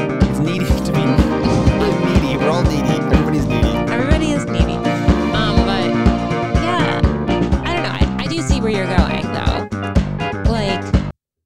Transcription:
Already playing: C3 D#3 G3 A#3 D4 G4 D5
0.09 C3, closed hi-hat
0.20 C2, muted clean electric guitar stroke, kick, snare, clap, cowbell, high conga
0.33 muted clean electric guitar stroke, closed hi-hat
0.45 C3, closed hi-hat, low conga
0.57 C3, muted clean electric guitar stroke, closed hi-hat
0.69 C2 G3 D#4 C5, muted clean electric guitar stroke, kick, closed hi-hat, cowbell
0.81 muted clean electric guitar stroke, closed hi-hat
0.93 C3 D#3 G3 A#3 C4 G4 A#4 D#5, closed hi-hat, muted conga
1.01 D4
1.05 G4 A#4 D#5, closed hi-hat
1.18 D#2, kick, snare, clap, cowbell, high conga
1.30 G4 A#4 D#5, closed hi-hat
1.42 A#1 G4 A#4 D#5, open hi-hat, high conga
1.54 muted clean electric guitar stroke, closed hi-hat
1.66 C2 D#3 G3 A#3 C4 G4 A#4 D#5, kick, closed hi-hat, cowbell, muted conga
1.78 muted clean electric guitar stroke, closed hi-hat
1.90 C3, muted clean electric guitar stroke, closed hi-hat, muted conga
2.02 C3 G4 A#4 D#5, closed hi-hat
2.15 C2, muted clean electric guitar stroke, kick, snare, clap, cowbell, high conga
2.27 muted clean electric guitar stroke, closed hi-hat
2.39 C3 G4 A#4 D#5, closed hi-hat, low conga
2.52 C3, muted clean electric guitar stroke, closed hi-hat
2.64 C2, muted clean electric guitar stroke, kick, closed hi-hat, cowbell, low conga
2.77 G4 A#4 D#5, closed hi-hat
2.88 C3 D#3 G3 A#3 D4 G4 A#4 D#5, closed hi-hat, muted conga, low conga
3.00 muted clean electric guitar stroke, closed hi-hat
3.11 D#2 G4 A#4 D#5, kick, snare, clap, cowbell, high conga
3.25 muted clean electric guitar stroke, closed hi-hat
3.37 G#1, muted clean electric guitar stroke, open hi-hat, high conga
3.50 G4 A#4 D#5, closed hi-hat
3.62 A#1 D3 F3 A#3 D4, kick, closed hi-hat, cowbell, muted conga
3.74 F4 A#4 D5, closed hi-hat
3.86 A#2 F4 A#4 D5, closed hi-hat, muted conga
3.99 A#2, muted clean electric guitar stroke, snare, closed hi-hat
4.11 A#1, kick, snare, clap, cowbell, high conga
4.24 muted clean electric guitar stroke, closed hi-hat
4.35 A#2, closed hi-hat, low conga
4.47 A#2, muted clean electric guitar stroke, closed hi-hat
4.59 A#1 A#3 F4 D5, muted clean electric guitar stroke, kick, closed hi-hat, cowbell
4.72 muted clean electric guitar stroke, closed hi-hat
4.84 A#2 D3 F3 A#3 D4 F4 A#4 D5, closed hi-hat, muted conga
4.95 F4 A#4 D5, closed hi-hat
5.07 D2, muted clean electric guitar stroke, kick, snare, clap, cowbell, high conga
5.18 F4 A#4 D5, closed hi-hat
5.32 G#1 F4 A#4 D5, open hi-hat, high conga
5.44 muted clean electric guitar stroke, closed hi-hat
5.56 A#1 D3 F3 A#3 D4 F4 A#4 D5, kick, closed hi-hat, cowbell, muted conga
5.68 muted clean electric guitar stroke, closed hi-hat
5.80 A#2, muted clean electric guitar stroke, closed hi-hat, muted conga
5.92 A#2 F4 A#4 D5, snare, closed hi-hat
6.06 A#1, kick, snare, clap, cowbell, high conga
6.17 muted clean electric guitar stroke, closed hi-hat
6.29 A#2 F4 A#4 D5, closed hi-hat, low conga
6.42 A#2, muted clean electric guitar stroke, closed hi-hat
6.54 A#2, muted clean electric guitar stroke, kick, closed hi-hat, cowbell, low conga
6.66 F4 A#4 D5, closed hi-hat
6.78 A#2 D3 F3 A#3 F4 A#4 D5, closed hi-hat, muted conga, low conga
6.91 muted clean electric guitar stroke, closed hi-hat
7.03 D2, muted clean electric guitar stroke, kick, snare, cowbell, high conga
7.16 muted clean electric guitar stroke
7.27 A#1 F4 A#4 D5, snare, high conga
7.39 muted clean electric guitar stroke, snare
7.52 C2, muted clean electric guitar stroke, kick, closed hi-hat, cowbell, muted conga
7.63 G4 A#4 D#5, closed hi-hat
7.75 C3 G4 A#4 D#5, closed hi-hat, muted conga
7.89 snare, closed hi-hat
8.00 C2, muted clean electric guitar stroke, kick, snare, clap, cowbell, high conga
8.13 muted clean electric guitar stroke
8.25 C3, closed hi-hat, low conga
8.37 C3, muted clean electric guitar stroke, closed hi-hat
8.49 C2, muted clean electric guitar stroke, kick, closed hi-hat, cowbell
8.61 muted clean electric guitar stroke, closed hi-hat
8.73 C3 G4 A#4 D#5, closed hi-hat, muted conga
8.86 G4 A#4 D#5, closed hi-hat
8.98 C2, kick, snare, clap, cowbell, high conga
9.09 G4 A#4 D#5, closed hi-hat
9.22 G2 G#4 B4 F5, closed hi-hat, high conga
9.34 muted clean electric guitar stroke, closed hi-hat
9.45 G#4 B4 F5, kick, closed hi-hat, cowbell, muted conga
9.58 muted clean electric guitar stroke, closed hi-hat
9.71 G2, muted clean electric guitar stroke, closed hi-hat, muted conga
9.83 G#4 B4 F5, closed hi-hat
9.95 G1, muted clean electric guitar stroke, kick, snare, clap, cowbell, high conga
10.07 muted clean electric guitar stroke
10.19 G2 G#4 B4 F5, closed hi-hat, low conga
10.32 G2, muted clean electric guitar stroke, closed hi-hat
10.44 G1, muted clean electric guitar stroke, kick, closed hi-hat, cowbell, low conga
10.55 G#4 B4 F5, closed hi-hat
10.67 G2 G#4 B4 F5, closed hi-hat, muted conga
10.81 muted clean electric guitar stroke, closed hi-hat
10.93 G1, muted clean electric guitar stroke, kick, snare, clap, cowbell, high conga
11.06 muted clean electric guitar stroke

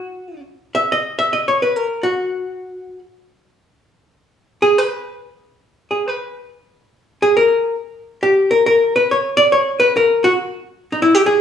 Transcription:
Already playing: F#4
0.75 E5
0.92 D#5
1.19 E5
1.33 D#5
1.48 C#5
1.62 B4
1.76 A#4
2.03 F#4
4.62 G#4
4.78 B4
5.91 G#4
6.08 B4
7.22 G#4
7.37 A#4
8.23 G4
8.51 A#4
8.66 A#4
8.96 B4
9.11 C#5
9.37 D5
9.52 C#5
9.80 B4
9.97 A#4
10.24 F#4
10.92 D#4
11.02 E4
11.15 G4
11.26 G#4

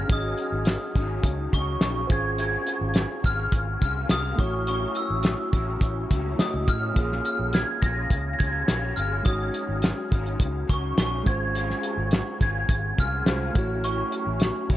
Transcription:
Already playing: G#3 C#4
0.08 G#1 G#2 C#3 F#3 C#4 F#4 G#4, kick, closed hi-hat
0.12 D#4 D#5 D#6
0.38 closed hi-hat
0.52 G#1
0.65 snare, closed hi-hat
0.95 G#1 C#3 F#3 C#4, kick, closed hi-hat
0.99 D#4
1.23 C#2, kick, closed hi-hat
1.52 C#2 C#3 F#3 C#4 C#6, kick, closed hi-hat
1.56 D#4
1.80 A#1 C#3 F#3 C#4 D#4 C#6, snare, closed hi-hat
2.07 G#1 C#3 G#3 F4 G#4 C5, kick, closed hi-hat
2.12 C4 C#4 F4 G#6
2.38 G#2 C#3 G#3 C4 F4 G#6, closed hi-hat
2.67 closed hi-hat
2.81 G#1
2.94 snare, closed hi-hat
3.23 G#1 C#3 G#3 C4 F4 F6, kick, closed hi-hat
3.52 G#1, kick, closed hi-hat
3.80 C2 C#3 G#3 C4 F4 F6, kick, closed hi-hat
4.09 C2 C#3 G#3 C4 D#6, snare, closed hi-hat
4.13 F4
4.36 A1 A2 F#3 A3 E4 F#4, kick, closed hi-hat
4.40 C#4 E4 C#5 C#6
4.67 A2 F#3 C#4 E4 C#6, closed hi-hat
4.95 E6, closed hi-hat
5.10 A1
5.23 snare, closed hi-hat
5.52 A1 A2 F#3 C#4 E4, kick, closed hi-hat
5.81 A1, kick, closed hi-hat
6.09 C#2 A2 F#3 C#4 E4, kick, closed hi-hat
6.38 A2 F#3 A3 C#4 E4 F#4 D#5 D#6, snare, closed hi-hat
6.54 C#2
6.66 A2 F#3 C#4 F6, kick, closed hi-hat
6.70 E4
6.93 A#1 A#2 F3 G#3 A#3 F4 G#4, kick, closed hi-hat
6.98 C#4 F4 C#5
7.12 snare
7.25 F6, closed hi-hat
7.39 A#1
7.53 G#6, snare, closed hi-hat
7.81 A#1 F3 G#3 C#4 F4 A#6, kick, closed hi-hat
8.10 C#2, kick, closed hi-hat
8.33 A#6
8.39 C#2 F3 G#3 C#4 G#6, kick, closed hi-hat
8.43 F4
8.67 A#1 F3 G#3 C#4, snare, closed hi-hat
8.71 F4
8.96 G1 F3 G#3 C#4 F4 F6, closed hi-hat
9.23 G#1 G#2 C#3 F#3 G#3 D#4 F#4 D#6, kick, closed hi-hat
9.27 C#4 D#4 C#5
9.54 closed hi-hat
9.69 G#1
9.82 snare, closed hi-hat
10.11 G#1 C#3 F#3 C#4 D#4, kick, closed hi-hat
10.26 closed hi-hat
10.40 C#2, kick, closed hi-hat
10.67 C#2 C#3 F#3 C#4 C#6, kick, closed hi-hat
10.71 D#4
10.97 A#1 C#3 F#3 C#4 D#4 C#6, snare, closed hi-hat
11.24 G#1 C#3 G#3 C4 C#4 F4 G#6, kick, closed hi-hat
11.29 F4 C5
11.54 G#2 C#3 G#3 C4 F4, closed hi-hat
11.70 snare
11.83 closed hi-hat
11.97 G#1
12.11 snare, closed hi-hat
12.40 G#1 C#3 G#3 C4 F4 G#6, kick, closed hi-hat
12.69 G#1, kick, closed hi-hat
12.97 C2 C#3 G#3 C4 F4 F6, kick, closed hi-hat
13.25 C2 C#3 G#3 C4 C#4 F4 C5, snare, closed hi-hat
13.29 F4
13.53 A1 A2 F#3 A3 C#4 E4 F#4, kick, closed hi-hat
13.58 E4 C#5
13.83 A2 F#3 C#4 E4 C#6, closed hi-hat
14.12 closed hi-hat
14.27 A1
14.40 snare, closed hi-hat
14.69 A1 A2 F#3 C#4 E4, kick, closed hi-hat

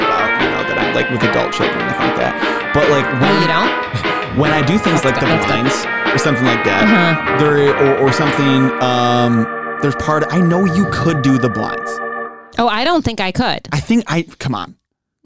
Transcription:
Already playing: F3 A3 C#4 D#4 G#4
0.00 A1 G#3 A3 C#4 D#4 F4 A4, kick, snare, ride
0.18 A#1 A#2 A#3 D4 F4 A#4, kick, ride
0.40 C4 D4 F4 A#4 C5, snare, clap, ride
0.59 C2, ride
0.80 D4 F4 G#4, kick, snare, clap, ride
0.99 D2, kick, ride
1.21 A#3 D4 F4 A#4, snare, clap, ride
1.30 D4 F4 G#4
1.39 F2 G#3 D4 F4 G#4, kick, ride
1.61 D4 F4 A#4, kick, snare, clap, ride
1.79 D#2 D#3 G3 A#3 D4 G4, kick, ride
2.01 G3 G#3 A#3 D4 D#4 G#4 A#4, snare, clap, ride
2.20 D2 A#3 D4 G4 A#4, ride
2.42 G3 A#3 D4 D#4 A#4, kick, snare, clap, ride
2.60 C2 D4 G4 A#4 D5, kick, ride
2.82 G3 A#3 D4 D#4 F4, snare, clap, ride
2.92 G3 A#3 D4 D#4 G4
3.01 D2 C4 C5, kick, ride
3.23 G3 A#3 B3 D4 D#4 F4 A#4 B4, kick, snare, clap, ride
3.41 G#1 G#2 F3 G#3 A#3 D#4 G#4, kick, ride
3.47 B3
3.63 G#3 B3 D#4 F4 B4, snare, clap, ride
3.81 G1, ride
4.04 G#3 B3 D#4 F4 B4, kick, snare, clap, ride
4.22 F1, kick, ride
4.45 G#3 A#3 B3 D#4 F4 A#4 D5, snare, clap, ride
4.54 G#3 B3 D#4 F4 D5
4.62 G#1 G#3 B3 F4 G#4, kick, ride
4.85 G#3 B3 D#4 F4 B4, kick, snare, clap, ride
5.03 A#1 A#2 F3 G3 G#3 A#3 D4 G4 G#4, kick, ride
5.25 G#3 A#3 D4 F4 G#4 A#4, snare, clap, ride
5.43 D2, ride
5.65 G#3 A#3 D4 F4 G#4 A#4, kick, snare, clap, ride
5.83 C2 A#3 D4 F4 A#4, kick, ride
6.05 G#3 A#3 D4 F4 G4, snare, clap, ride
6.14 G#3 A#3 C4 D4 F4 A#4 C5
6.24 A#1 D4 D5, kick, ride
6.45 D2 G#3 A#3 D4 D#4 F4 G4 G#4 A#4 D#5, kick, snare, clap, ride
6.64 D#2 D#3 G3 A#3 D#4 G4, kick, snare
6.76 snare
6.85 G3 A#3 D4 D#4 A#4, snare, clap
6.96 snare
7.05 D2, high tom
7.17 high tom
7.26 G3 A#3 D4 D#4 G4, clap, high tom
7.37 mid tom
7.45 F2, kick, mid tom
7.57 mid tom
7.67 G3 A#3 D4 D#4 C5 G5, clap, mid tom
7.76 G3 A#3 D4 D#4 F4, mid tom
7.86 D#2 D#5, kick, mid tom
7.97 floor tom
8.07 D2 G3 A#3 D4 D#4 A#4, clap, floor tom
8.18 floor tom
8.23 D#2 D#3 G3 A#3 D4 G4 D5, snare, clap, floor tom, ride bell
8.28 D#4 A#4

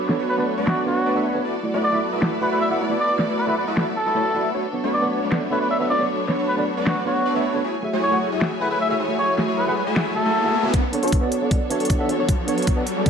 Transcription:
Already playing: F#3 A3 B3 D4 F#4 A4 B4 C#5
0.08 B3 D4 A4 C#5, snare
0.19 A3 D4 F#4 B4 C#5
0.29 B4
0.37 B3 D4 A4 B4 D5
0.58 A3 D4 F#4 B4 D5
0.66 B3 D4 F#4 A4 D5, finger snap, snare
0.86 A3 B3 D4 F#4 A4 B4 C#5
1.06 A3 D4 F#4 B4 D5
1.15 A3 B3 D4 F#4 A4 B4 C#5 E5
1.34 B3 D4 A4 C#5
1.45 F#3 A3 E4 F#4 B4 D5
1.63 A3 E4 F#4 D5
1.74 A3 E4 F#4 B4 D5
1.83 D5
1.92 A3 E4 F#4 E5
2.12 A3 E4 F#4 B4 E5
2.21 A3 E4 F#4 E5, finger snap, snare
2.41 A3 E4 F#4 B4 D5 F#5
2.51 A3 E4 F#4 B4 E5
2.61 E5
2.70 A3 E4 F#4 B4 D5 E5 F#5
2.80 A3 E4 F#4 B4 D5
2.89 A3 E4 F#4 D5
3.00 D5
3.18 A3 E4 F#4 D5, snare
3.29 A3 E4 F#4 B4 D5
3.38 B4
3.47 A3 E4 F#4 B4 E5
3.58 B4
3.67 A3 E4 F#4 B4 E5
3.76 A3 E4 F#4 E5, finger snap, snare
3.96 A4
4.06 A3 E4 F#4 B4 E5
4.15 A3 E4 F#4 C#5
4.34 A3 E4 F#4 B4 D5 E5
4.54 A3 B3 D4 F#4 B4 C#5
4.73 B3 D4 A4 C#5
4.84 A3 D4 F#4 B4 C#5
4.93 D5
5.02 B3 D4 A4 D5
5.22 A3 D4 F#4 B4 D5
5.31 B3 D4 A4 D5, finger snap, snare
5.50 A3 B3 D4 F#4 A4 B4 C#5 E5
5.61 A3 D4 F#4 B4 D5
5.71 E5
5.79 A3 B3 D4 F#4 A4 B4 C#5 E5
5.90 A3 D4 F#4 B4 C#5 D5
5.99 B3 D4 A4 C#5
6.28 B3 D4 A4 C#5, snare
6.38 A3 D4 F#4 B4 C#5
6.48 B4
6.57 B3 D4 A4 B4 D5
6.77 A3 D4 F#4 B4 D5
6.86 B3 D4 F#4 A4 D5, finger snap, snare
7.05 A3 B3 D4 F#4 A4 B4 C#5
7.25 A3 D4 F#4 B4 D5
7.34 A3 B3 D4 F#4 A4 B4 C#5 E5
7.53 B3 D4 A4 C#5
7.64 A3 E4 F#4 G#4 C#5 G#5, riser
7.82 A3 F#4 G#4 E5
7.93 A3 E4 F#4 G#4 C#5
8.03 C#5
8.11 A3 F#4 G#4 F#5
8.32 A3 E4 F#4 G#4 E5
8.40 A3 F#4 G#4 F#5, finger snap, snare
8.60 A3 E4 F#4 G#4 B4 E5 F#5
8.71 A3 E4 F#4 G#4 B4 E5
8.80 E5
8.89 A3 E4 F#4 G#4 C#5 E5
9.00 A3 E4 F#4 G#4 C#5
9.08 A3 F#4 G#4 E5
9.19 C#5
9.37 A3 F#4 G#4 E5, snare
9.48 A3 E4 F#4 G#4 C#5
9.58 B4
9.66 A3 F#4 G#4 B4 F#5
9.77 B4
9.87 A3 E4 F#4 G#4 E5
9.95 A3 F#4 G#4 F#5, finger snap, snare
10.15 A3 F#4 G#4 A4 E5
10.25 A3 E4 F#4 G#4 E5
10.44 A3 F#4 G#4 E5
10.54 A3 E4 F#4 G#4 E5
10.63 A3 F#4 G#4 E5
10.74 F#3 B3 D4 F#4 A4 C#5, kick, closed hi-hat, riser
10.92 B3 D4 A4 C#5, closed hi-hat
11.03 B3 D4 F#4 A4 C#5, closed hi-hat
11.08 closed hi-hat
11.12 kick, closed hi-hat
11.21 B3 D4 A4 D5
11.32 closed hi-hat
11.42 B3 D4 F#4 A4 D5
11.50 B3 D4 A4 D5, kick, closed hi-hat
11.70 B3 D4 F#4 A4 C#5 E5, closed hi-hat
11.80 B3 D4 F#4 A4 D5, closed hi-hat
11.85 closed hi-hat
11.90 kick, closed hi-hat
11.99 B3 D4 F#4 A4 C#5 E5
12.09 B3 D4 F#4 A4 C#5, closed hi-hat
12.18 B3 D4 A4 C#5
12.29 kick, closed hi-hat
12.47 B3 D4 A4 C#5, closed hi-hat
12.58 B3 D4 F#4 A4 C#5, closed hi-hat
12.62 closed hi-hat
12.67 kick, closed hi-hat
12.76 B3 D4 A4 D5
12.87 closed hi-hat
12.96 B3 D4 F#4 A4 D5
13.05 B3 D4 A4, kick, closed hi-hat

